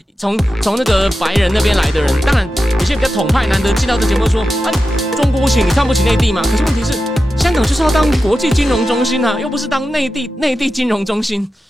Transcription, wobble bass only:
0.39 0.61 A1 loud
0.87 1.10 A1 loud
1.36 1.72 C2 loud
1.74 1.82 G1 loud
1.84 2.20 C2 medium
2.22 2.31 A1 loud
2.57 2.93 A1 loud
2.95 3.03 A1 loud
3.29 3.65 C2 loud
3.67 4.00 A1 loud
4.02 4.24 A1 loud
4.26 4.49 A1 loud
4.75 4.97 A1 loud
5.61 5.70 G1 loud
6.44 6.80 A1 medium
7.41 7.63 A#1 loud
7.65 8.12 A1 loud
8.13 8.28 A1 loud
8.51 8.74 A1 loud

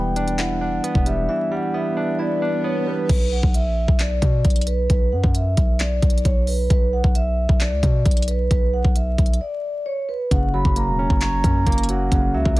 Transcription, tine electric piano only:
0.00 0.61 E3 medium
0.00 0.84 G3 medium
0.00 0.83 B3 medium
0.16 0.60 D4 loud
0.39 1.52 E4 medium
0.61 1.74 D4 medium
0.84 1.73 B3 medium
1.07 1.50 G3 medium
1.29 2.42 E3 medium
1.51 2.64 G3 medium
1.74 2.63 B3 medium
1.97 2.41 D4 loud
2.19 3.09 E4 medium
2.42 3.09 D4 medium
2.64 3.09 B3 medium
2.87 3.09 G3 medium
10.31 11.44 C#3 medium
10.54 11.67 F#3 medium
10.76 11.65 A#3 medium
10.99 11.43 C#4 medium
11.21 12.34 C#5 loud
11.44 12.57 C#4 medium
11.67 12.56 A#3 loud
11.89 12.33 F#3 medium
12.12 12.60 C#3 medium
12.34 12.60 F#3 medium

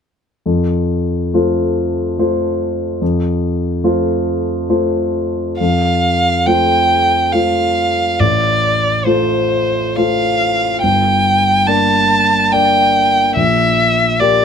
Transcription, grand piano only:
0.46 1.31 F2 soft
1.34 2.14 A3 soft
1.34 2.15 F4 soft
1.34 2.15 C5 soft
2.19 2.97 A3 soft
2.19 2.97 F4 soft
2.19 2.98 C5 soft
3.01 3.81 F2 soft
3.84 4.65 A3 soft
3.84 4.65 F4 soft
3.84 4.65 C5 soft
4.69 5.56 A3 soft
4.69 5.56 F4 soft
4.69 5.56 C5 soft
5.61 6.44 F2 soft
6.46 7.30 A3 soft
6.46 7.30 F4 soft
6.46 7.30 C5 soft
7.33 8.15 A3 soft
7.33 8.16 F4 soft
7.33 8.16 C5 soft
8.20 9.03 A1 soft
9.06 9.93 A3 soft
9.06 9.93 F4 soft
9.06 9.93 C5 soft
9.97 10.78 A3 soft
9.97 10.79 F4 soft
9.97 10.79 C5 soft
10.83 11.65 G1 soft
11.67 12.48 A#3 soft
11.67 12.49 D4 soft
11.67 12.49 D5 soft
12.53 13.32 A#3 soft
12.53 13.32 D4 soft
12.53 13.32 D5 soft
13.36 14.18 A#1 soft
14.21 14.44 A#3 soft
14.21 14.44 G4 soft
14.21 14.44 D5 soft

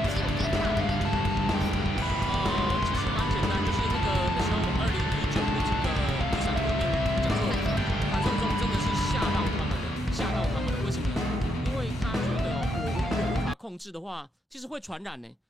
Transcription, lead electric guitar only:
0.09 0.44 D5 medium
0.44 0.80 E5 loud
0.81 1.04 F5 medium
1.05 1.53 A5 loud
1.54 2.02 G5 medium
2.02 2.48 B5 loud
2.49 2.97 C6 loud
2.98 3.20 D6 loud
3.21 3.94 B5 loud
3.95 4.38 A5 medium
5.37 5.84 A5 medium
5.85 6.22 G5 loud
6.20 6.55 F5 medium
6.55 7.29 E5 medium
7.30 7.67 D5 medium
7.66 7.77 E5 medium
7.77 8.15 G5 loud
8.13 8.24 A5 loud
8.24 9.42 B5 loud
10.21 10.32 G5 medium
10.34 10.45 E5 medium
10.43 10.54 D5 medium
10.55 10.67 C5 medium
10.68 10.80 B4 medium
10.80 10.88 G4 medium
12.14 12.27 B4 medium
12.27 12.38 D5 medium
12.38 12.50 E5 medium
12.51 12.64 F5 medium
12.64 12.74 G5 loud
12.75 12.87 F5 medium
12.88 12.96 G5 medium
12.96 13.04 A5 medium
13.03 13.11 F5 medium
13.12 13.23 E5 medium
13.25 13.36 F5 medium
13.37 13.47 G5 medium
13.47 13.53 G#5 medium

